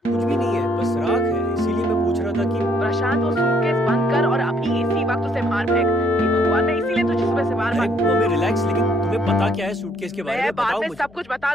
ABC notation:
X:1
M:9/8
L:1/16
Q:3/8=78
K:Gm
V:1 name="Clarinet"
F8 A2 G2 F4 z2 | G8 B2 A2 G4 z2 | G6 z2 B A8 c | F6 z2 A2 F2 G4 z2 |
G2 z16 |]
V:2 name="Handpan"
B,2 G4 B,2 F4 A,2 F4 | B,2 G4 B,2 F4 B,2 F4 | B,2 G4 B,2 F4 A,2 F4 | B,2 G4 B,2 F4 A,2 F4 |
G,2 z16 |]
V:3 name="Bass clarinet" clef=bass
G,,8 F,,8- F,,2 | G,,8 C,8- C,2 | G,,8 F,,8- F,,2 | G,,8 G,,8- G,,2 |
G,,2 z16 |]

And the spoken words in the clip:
कुछ भी नहीं है बस राख है। इसीलिए मैं पूछ रहा था कि प्रशांत वो सूटकेस बंद कर और अभी इसी वक्त उसे बाहर फेंक। ये भगवान मैं इसीलिए तुझे सुबह से बार अरे मम्मी रिलैक्स लेकिन तुम्हें पता क्या है सूटकेस के बारे में बाद में सब कुछ बता